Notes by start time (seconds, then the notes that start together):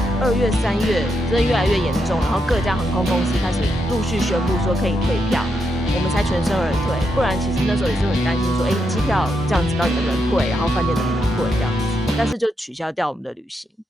Already playing: G1 G2 E3 B3 D4 G4
0.24 closed hi-hat, tambourine
0.53 A1 A2, kick, closed hi-hat, tambourine
0.80 E1 E2, snare, closed hi-hat, tambourine
1.09 closed hi-hat, tambourine
1.37 D2 D3, kick, closed hi-hat, tambourine
1.66 E1 E2, kick, closed hi-hat, tambourine
1.93 snare, closed hi-hat, tambourine
2.21 D2 D3, kick, closed hi-hat, tambourine
2.37 closed hi-hat
2.50 E1 E2, kick, closed hi-hat, tambourine
2.79 closed hi-hat, tambourine
3.06 B1 B2, snare, closed hi-hat, tambourine
3.33 G1 G2, kick, closed hi-hat, tambourine
3.62 E1 E2 E4, kick, closed hi-hat, tambourine
3.90 closed hi-hat, tambourine
4.07 closed hi-hat
4.19 B1 B2, snare, closed hi-hat, tambourine
4.47 G1 G2, kick, closed hi-hat, tambourine
4.75 closed hi-hat, tambourine
5.03 A1 A2, kick, closed hi-hat, tambourine
5.31 E1 E2, snare, closed hi-hat, tambourine
5.60 closed hi-hat, tambourine
5.87 D2 D3, kick, closed hi-hat, tambourine
6.04 snare
6.17 E1 E2, kick, closed hi-hat, tambourine
6.45 snare, closed hi-hat, tambourine
6.72 D2 D3, kick, closed hi-hat, tambourine
6.88 closed hi-hat
7.00 E1 E2, kick, closed hi-hat, tambourine
7.30 closed hi-hat, tambourine
7.57 B1 B2, high tom, tambourine
7.85 G1 G2, mid tom, tambourine
8.00 kick
8.14 B1 B2 F#3 F#4, kick, closed hi-hat, tambourine
8.43 closed hi-hat, tambourine
8.58 closed hi-hat
8.70 F#2 F#3, snare, closed hi-hat, tambourine
8.97 D2 D3, kick, closed hi-hat, tambourine
9.26 closed hi-hat, tambourine
9.54 E2 E3, kick, closed hi-hat, tambourine
9.82 B1 B2, snare, closed hi-hat, tambourine
10.11 closed hi-hat, tambourine
10.39 A1 A2, kick, closed hi-hat, tambourine
10.67 B1 B2, kick, closed hi-hat
10.96 snare, closed hi-hat, tambourine
11.23 A1 A2, kick, closed hi-hat, tambourine
11.38 closed hi-hat
11.52 A1 A2, kick, closed hi-hat, tambourine
11.79 closed hi-hat, tambourine
12.06 D2 D3, snare, closed hi-hat, tambourine